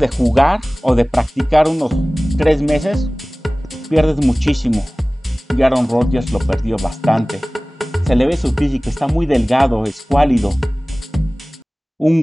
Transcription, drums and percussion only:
0.12 open hi-hat, shaker
0.25 shaker
0.37 kick, cross-stick, shaker
0.63 open hi-hat, shaker
0.76 shaker
0.88 kick, shaker
1.14 open hi-hat, shaker
1.28 shaker
1.40 kick, cross-stick, shaker
1.65 open hi-hat, shaker
1.79 shaker
1.91 kick, shaker
2.17 open hi-hat, shaker
2.30 shaker
2.42 kick, cross-stick, shaker
2.68 open hi-hat, shaker
2.82 shaker
2.94 kick, shaker
3.19 open hi-hat, shaker
3.33 shaker
3.45 kick, cross-stick, shaker
3.71 open hi-hat, shaker
3.84 shaker
3.96 kick, shaker
4.22 open hi-hat, shaker
4.35 shaker
4.48 kick, cross-stick, shaker
4.73 open hi-hat, shaker
4.87 shaker
4.99 kick, shaker
5.24 open hi-hat, shaker
5.38 shaker
5.50 kick, cross-stick, shaker
5.76 open hi-hat, shaker
5.89 shaker
6.01 kick, shaker
6.27 open hi-hat, shaker
6.40 cross-stick, shaker
6.53 kick, cross-stick, shaker
6.78 open hi-hat, shaker
6.92 shaker
7.04 cross-stick, shaker
7.17 cross-stick
7.29 cross-stick, open hi-hat, shaker
7.43 cross-stick, shaker
7.55 cross-stick, shaker
7.81 cross-stick, open hi-hat, shaker
7.94 cross-stick, shaker
8.06 kick, shaker
8.32 open hi-hat
8.45 shaker
8.58 kick, cross-stick, shaker
8.83 open hi-hat
8.97 cross-stick, shaker
9.09 kick, shaker
9.34 open hi-hat
9.48 shaker
9.60 kick, cross-stick, shaker
9.86 open hi-hat
9.99 shaker
10.11 kick, shaker
10.37 open hi-hat
10.51 shaker
10.63 kick, cross-stick, shaker
10.88 open hi-hat
11.02 shaker
11.14 kick, shaker
11.40 open hi-hat
11.53 shaker

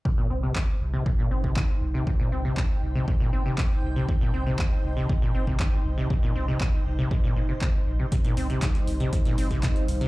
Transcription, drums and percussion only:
0.05 kick
0.56 kick, clap
1.06 kick
1.44 kick
1.56 kick, clap
2.07 kick
2.57 kick, clap
3.08 kick
3.58 kick, clap
4.09 kick
4.59 kick, clap
5.09 kick
5.47 kick
5.60 kick, clap
6.10 kick
6.61 kick, clap
7.11 kick
7.61 kick, clap
8.12 kick, closed hi-hat
8.25 closed hi-hat
8.37 closed hi-hat, open hi-hat
8.50 closed hi-hat
8.62 kick, snare, clap, closed hi-hat
8.75 snare, closed hi-hat
8.87 closed hi-hat, open hi-hat
9.00 closed hi-hat
9.13 kick, closed hi-hat
9.25 snare, closed hi-hat
9.38 closed hi-hat, open hi-hat
9.51 kick, snare, closed hi-hat
9.63 kick, snare, clap, closed hi-hat
9.76 closed hi-hat
9.88 closed hi-hat, open hi-hat
10.01 snare, closed hi-hat

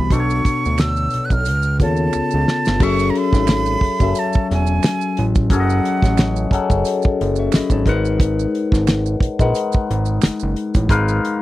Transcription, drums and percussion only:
0.10 kick, closed hi-hat, maracas
0.30 maracas
0.45 kick, closed hi-hat, maracas
0.65 maracas
0.78 finger snap, snare, closed hi-hat, maracas
0.96 maracas
1.10 closed hi-hat, maracas
1.30 kick, maracas
1.45 closed hi-hat, maracas
1.63 maracas
1.80 kick, closed hi-hat, maracas
1.97 maracas
2.13 finger snap, maracas
2.31 maracas
2.48 snare
2.65 snare, maracas
2.80 kick, crash, maracas
2.99 maracas
3.15 closed hi-hat
3.33 kick, snare, maracas
3.47 finger snap, snare, closed hi-hat, maracas
3.66 maracas
3.81 kick, open hi-hat
4.00 kick, maracas
4.15 closed hi-hat, maracas
4.33 kick, maracas
4.51 snare, closed hi-hat
4.67 maracas
4.83 finger snap, snare, closed hi-hat, maracas
5.01 maracas
5.17 closed hi-hat
5.35 kick, maracas
5.50 kick, closed hi-hat, maracas
5.70 maracas
5.85 closed hi-hat
6.02 kick, snare, closed hi-hat, maracas
6.17 finger snap, snare, closed hi-hat, maracas
6.36 maracas
6.51 kick, closed hi-hat
6.70 kick, maracas
6.85 closed hi-hat, maracas
7.02 kick, maracas
7.21 closed hi-hat
7.36 maracas
7.52 finger snap, snare, closed hi-hat, maracas
7.70 kick, maracas
7.86 kick, closed hi-hat
8.05 maracas
8.20 kick, closed hi-hat, maracas
8.39 maracas
8.55 closed hi-hat
8.72 kick, snare, maracas
8.87 finger snap, snare, closed hi-hat, maracas
9.06 maracas
9.20 kick, closed hi-hat
9.39 kick, maracas
9.55 closed hi-hat, maracas
9.72 kick, maracas
9.91 closed hi-hat
10.06 maracas
10.22 finger snap, snare, closed hi-hat, maracas
10.39 maracas
10.56 closed hi-hat
10.74 kick, closed hi-hat, maracas
10.89 kick, closed hi-hat, maracas
11.08 maracas
11.25 closed hi-hat

